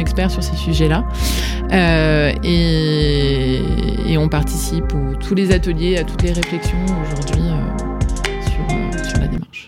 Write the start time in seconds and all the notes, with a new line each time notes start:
Already playing: C#3 G#3 F4
0.06 A#1 C4
0.40 C#2
0.74 A#1
1.19 A#1
1.88 G#1 D#3 G4
2.22 C2
2.56 G#1
3.01 G#1
3.69 G#1
4.15 C2
4.26 G#1
4.38 G#1
4.83 G#1
5.51 F1 D#3 G#3 C4 F4, kick, closed hi-hat
5.97 closed hi-hat
6.19 F1, kick, closed hi-hat
6.27 closed hi-hat
6.35 closed hi-hat
6.42 G#4, finger snap, closed hi-hat
6.65 F1, kick, closed hi-hat
6.87 closed hi-hat
7.11 closed hi-hat
7.16 closed hi-hat
7.22 closed hi-hat
7.28 closed hi-hat
7.33 F1, kick, closed hi-hat
7.67 G#1
7.79 closed hi-hat
8.01 F1, kick, closed hi-hat
8.09 closed hi-hat
8.16 closed hi-hat
8.24 G4, finger snap, closed hi-hat
8.47 F1, kick, closed hi-hat
8.69 F4, closed hi-hat
8.92 D#4, closed hi-hat
8.98 closed hi-hat
9.04 closed hi-hat
9.09 closed hi-hat
9.15 D#1, kick, closed hi-hat